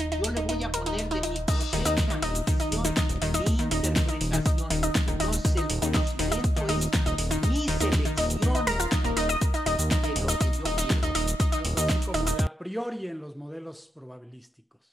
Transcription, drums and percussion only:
0.12 closed hi-hat
0.24 closed hi-hat
0.37 closed hi-hat
0.49 closed hi-hat
0.61 closed hi-hat
0.74 closed hi-hat
0.86 closed hi-hat
0.99 closed hi-hat
1.11 closed hi-hat
1.23 closed hi-hat
1.36 closed hi-hat
1.48 kick, closed hi-hat, crash, cabasa
1.61 closed hi-hat, cabasa
1.73 open hi-hat
1.85 closed hi-hat, cabasa
1.98 kick, snare, closed hi-hat, cabasa
2.10 closed hi-hat, cabasa
2.22 open hi-hat
2.35 closed hi-hat, cabasa
2.47 kick, closed hi-hat, cabasa
2.60 closed hi-hat, cabasa
2.72 open hi-hat
2.85 closed hi-hat, cabasa
2.97 kick, snare, closed hi-hat, cabasa
3.09 closed hi-hat, cabasa
3.22 open hi-hat
3.34 closed hi-hat, cabasa
3.46 kick, closed hi-hat, cabasa
3.59 closed hi-hat, cabasa
3.71 open hi-hat
3.84 closed hi-hat, cabasa
3.96 kick, snare, closed hi-hat, cabasa
4.09 closed hi-hat, cabasa
4.21 open hi-hat
4.33 closed hi-hat, cabasa
4.46 kick, closed hi-hat, cabasa
4.58 closed hi-hat, cabasa
4.70 open hi-hat
4.83 closed hi-hat, cabasa
4.95 kick, snare, closed hi-hat, cabasa
5.08 closed hi-hat, cabasa
5.20 open hi-hat
5.33 closed hi-hat, cabasa
5.45 kick, closed hi-hat, cabasa
5.57 closed hi-hat, cabasa
5.70 open hi-hat
5.82 closed hi-hat, cabasa
5.94 kick, snare, closed hi-hat, cabasa
6.07 closed hi-hat, cabasa
6.19 open hi-hat
6.32 closed hi-hat, cabasa
6.44 kick, closed hi-hat, cabasa
6.57 closed hi-hat, cabasa
6.69 open hi-hat
6.81 closed hi-hat, cabasa
6.94 kick, snare, closed hi-hat, cabasa
7.06 closed hi-hat, cabasa
7.18 open hi-hat
7.31 closed hi-hat, cabasa
7.43 kick, closed hi-hat, cabasa
7.56 closed hi-hat, cabasa
7.68 open hi-hat
7.80 closed hi-hat, cabasa
7.93 kick, snare, closed hi-hat, cabasa
8.05 closed hi-hat, cabasa
8.18 open hi-hat
8.30 closed hi-hat, cabasa
8.42 kick, closed hi-hat, cabasa
8.55 closed hi-hat, cabasa
8.67 open hi-hat
8.80 closed hi-hat, cabasa
8.92 kick, snare, closed hi-hat, cabasa
9.04 closed hi-hat, cabasa
9.17 open hi-hat
9.29 closed hi-hat, cabasa
9.41 kick, closed hi-hat, cabasa
9.54 closed hi-hat, cabasa
9.66 open hi-hat
9.79 closed hi-hat, cabasa
9.91 kick, snare, closed hi-hat, cabasa
10.04 closed hi-hat, cabasa
10.16 open hi-hat
10.28 closed hi-hat, cabasa
10.41 kick, closed hi-hat, cabasa
10.53 closed hi-hat, cabasa
10.65 open hi-hat
10.78 closed hi-hat, cabasa
10.90 kick, snare, closed hi-hat, cabasa
11.03 closed hi-hat, cabasa
11.15 open hi-hat
11.28 closed hi-hat, cabasa
11.40 kick, closed hi-hat, cabasa
11.52 closed hi-hat, cabasa
11.65 open hi-hat
11.77 closed hi-hat, cabasa
11.89 kick, snare, closed hi-hat, cabasa
12.02 closed hi-hat, cabasa
12.14 open hi-hat
12.27 closed hi-hat, cabasa
12.39 kick, closed hi-hat, cabasa

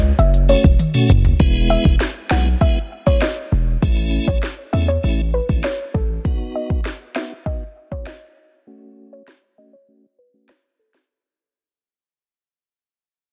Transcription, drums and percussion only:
0.19 closed hi-hat
0.34 closed hi-hat
0.49 closed hi-hat
0.64 kick
0.79 closed hi-hat, high tom
0.94 closed hi-hat, mid tom
1.09 closed hi-hat, mid tom
1.25 floor tom
1.40 kick
1.85 kick
2.00 snare
2.31 snare
2.61 kick
3.07 kick
3.22 snare
3.83 kick
4.28 kick
4.43 snare
5.49 kick
5.64 snare
5.95 kick
6.25 kick
6.70 kick
6.85 snare
7.16 snare
7.46 kick
7.92 kick
8.07 snare
9.28 cross-stick, snare
10.49 cross-stick, snare
10.94 snare

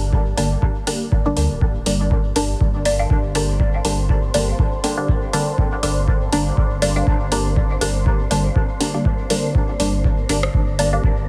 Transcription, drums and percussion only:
0.13 kick
0.38 open hi-hat
0.62 kick
0.87 open hi-hat
1.12 kick
1.37 open hi-hat
1.61 kick
1.86 open hi-hat
2.11 kick
2.36 open hi-hat
2.61 kick
2.85 open hi-hat
3.10 kick
3.35 open hi-hat
3.60 kick
3.85 open hi-hat
4.09 kick
4.34 open hi-hat
4.59 kick
4.84 open hi-hat
5.09 kick
5.33 open hi-hat
5.58 kick
5.83 open hi-hat
6.08 kick
6.32 open hi-hat
6.57 kick
6.82 open hi-hat
7.07 kick
7.32 open hi-hat
7.56 kick
7.81 open hi-hat
8.06 kick
8.31 open hi-hat
8.56 kick
8.81 open hi-hat
9.05 kick
9.30 open hi-hat
9.55 kick
9.80 open hi-hat
10.04 kick
10.29 open hi-hat
10.43 cross-stick
10.54 kick
10.79 open hi-hat
11.04 kick

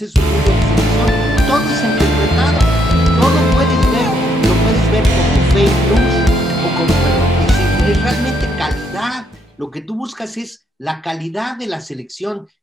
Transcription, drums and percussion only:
0.16 kick, open hi-hat
0.47 kick
0.62 kick
0.77 snare, open hi-hat
1.08 kick
1.38 kick, open hi-hat
2.00 snare, open hi-hat
2.61 kick, open hi-hat
2.91 kick
3.06 kick
3.22 snare, open hi-hat
3.52 kick
3.83 kick, open hi-hat
4.43 snare, open hi-hat
5.05 kick, crash
5.36 kick
5.51 kick
5.66 snare, open hi-hat
5.97 kick
6.27 kick, open hi-hat
6.88 snare, open hi-hat
7.49 kick, open hi-hat
7.80 kick
7.95 kick
8.10 snare, open hi-hat
8.41 kick
8.71 kick, open hi-hat
9.33 snare, open hi-hat
9.64 snare
9.80 snare

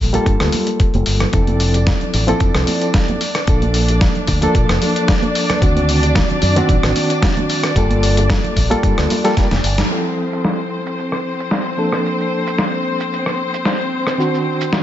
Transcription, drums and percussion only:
0.14 closed hi-hat, high conga
0.26 kick, closed hi-hat
0.40 cross-stick, closed hi-hat
0.52 open hi-hat, high conga, low conga
0.67 closed hi-hat
0.80 kick, closed hi-hat
0.94 closed hi-hat, high conga
1.06 open hi-hat
1.20 cross-stick, closed hi-hat, low conga
1.33 kick, closed hi-hat, tambourine
1.47 closed hi-hat, high conga
1.60 open hi-hat, tambourine
1.74 closed hi-hat, tambourine, high bongo
1.86 kick, snare, closed hi-hat, tambourine, high conga
2.01 closed hi-hat, low conga
2.14 open hi-hat, tambourine, high bongo
2.28 closed hi-hat, tambourine, high conga
2.40 kick, closed hi-hat, tambourine, low conga
2.55 cross-stick, closed hi-hat
2.67 open hi-hat, tambourine, high conga
2.81 closed hi-hat, tambourine
2.94 kick, snare, closed hi-hat
3.08 closed hi-hat, high conga, low conga
3.21 open hi-hat, tambourine
3.35 cross-stick, closed hi-hat, tambourine
3.47 kick, closed hi-hat, tambourine
3.62 closed hi-hat, high conga
3.74 open hi-hat, tambourine
3.88 closed hi-hat, tambourine, high bongo
4.01 kick, snare, closed hi-hat, tambourine, high conga
4.15 closed hi-hat, low conga
4.27 kick, open hi-hat, tambourine
4.42 closed hi-hat, tambourine, high conga
4.55 kick, closed hi-hat, tambourine
4.69 cross-stick, closed hi-hat
4.81 open hi-hat, tambourine, high bongo, high conga, low conga
4.96 closed hi-hat, tambourine
5.08 kick, snare, closed hi-hat, tambourine
5.22 closed hi-hat, high conga
5.35 open hi-hat, tambourine
5.49 cross-stick, closed hi-hat, tambourine, low conga
5.62 kick, closed hi-hat, tambourine
5.76 closed hi-hat, high conga
5.89 open hi-hat, tambourine
6.03 closed hi-hat, tambourine, high bongo
6.15 kick, snare, closed hi-hat, tambourine, high conga
6.30 closed hi-hat, low conga
6.42 open hi-hat, tambourine, high bongo
6.56 closed hi-hat, tambourine, high conga
6.69 kick, closed hi-hat, tambourine, low conga
6.83 cross-stick, closed hi-hat
6.96 open hi-hat, tambourine, high conga
7.10 closed hi-hat, tambourine
7.22 kick, snare, closed hi-hat, tambourine
7.37 closed hi-hat, high conga, low conga
7.49 open hi-hat, tambourine
7.64 cross-stick, closed hi-hat, tambourine
7.76 kick, closed hi-hat, tambourine
7.90 closed hi-hat, high conga
8.03 open hi-hat, tambourine
8.17 closed hi-hat, tambourine, high bongo
8.30 kick, snare, closed hi-hat, tambourine, high conga
8.44 closed hi-hat, low conga
8.56 kick, open hi-hat, tambourine, high bongo
8.71 closed hi-hat, tambourine, high conga
8.83 kick, closed hi-hat, tambourine
8.98 cross-stick, closed hi-hat
9.10 open hi-hat, tambourine, high bongo, high conga, low conga
9.24 snare, closed hi-hat, tambourine
9.37 kick, snare, closed hi-hat, tambourine
9.51 snare, closed hi-hat, high conga
9.64 open hi-hat, tambourine
9.78 snare, closed hi-hat, tambourine, low conga
9.91 crash, shaker
10.06 shaker
10.33 shaker
10.45 snare, shaker
10.59 shaker
10.86 shaker
10.99 shaker
11.12 cross-stick, shaker
11.40 shaker
11.51 snare, shaker
11.66 shaker
11.92 cross-stick, shaker
12.06 shaker
12.20 shaker
12.47 shaker
12.58 snare, shaker
12.74 shaker
13.00 shaker
13.13 shaker
13.26 cross-stick, shaker
13.54 shaker
13.65 snare, shaker
13.80 shaker
14.07 cross-stick, shaker
14.20 shaker
14.34 shaker
14.61 shaker
14.73 snare, shaker

